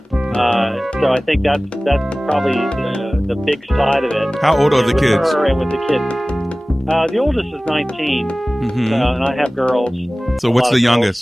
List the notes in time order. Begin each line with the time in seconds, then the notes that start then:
0.05 davul high
0.11 C2 G4 C5, davul low
0.24 davul high
0.34 G#4 C5, davul high
0.53 G2 G4 C#5, davul high
0.64 E5, davul high
0.69 C5
0.74 B4 C#5
0.84 davul high
0.93 C2 G4 C5, davul high, davul low
1.05 davul high
1.17 davul high
1.34 G2, davul low
1.45 davul high
1.55 davul high
1.64 davul high
1.72 G3 E4, davul high
1.81 davul high
1.90 C2 C5 E5, davul low
2.01 davul high
2.12 G3 E4 C5 E5, davul high
2.31 G2 C5 F5, davul high
2.43 davul high
2.53 G3 E4 C#5 F5, davul high
2.63 davul high
2.72 C2 C5 E5, davul high, davul low
2.94 G3 E4, davul high
3.13 G2, davul low
3.24 davul high
3.33 G3 E4
3.44 davul high
3.53 davul high
3.62 davul high
3.69 C#2 G#4 B4, davul low
3.82 davul high
3.92 G4 B4, davul high
4.10 G#1 G#4 C#5, davul high
4.23 davul high
4.32 B4 C#5, davul high
4.52 C#2 G#4 B4, davul high, davul low
4.63 davul high
4.75 davul high
4.91 G#1 G#4 C#5, davul low
5.04 davul high
5.13 davul high
5.22 G4 B4, davul high
5.31 G#3 E4 F4 G4, davul high
5.40 davul high
5.48 F2 F4 G#4, davul low
5.60 davul high
5.71 davul high
5.80 davul high
5.89 C2, davul high
5.99 davul high
6.11 davul high
6.20 davul high
6.28 F2, davul high, davul low
6.41 davul high
6.51 davul high
6.61 davul high
6.68 C2, davul low
6.81 davul high
6.91 davul high
7.08 G#3 F4, davul high
7.17 davul high
7.25 F2, davul low
7.38 G#4, davul high
7.50 G4
7.59 davul high
7.66 C2, davul high
7.78 davul high
7.89 F4, davul high
7.99 davul high
8.07 F2 G#4, davul high
8.18 davul high
8.30 davul high
8.39 davul high
8.47 C2, davul low
8.69 davul high
8.78 davul high
8.87 G#3 C4, davul high
8.96 davul high
9.04 F2, davul low
9.16 davul high
9.26 G#3 C4, davul high
9.46 C2, davul high
9.58 davul high
9.68 G#3 C4, davul high
9.78 davul high
9.86 F2, davul high
9.98 davul high
10.08 G#3 C4
10.19 C5, davul high
10.26 C2, davul low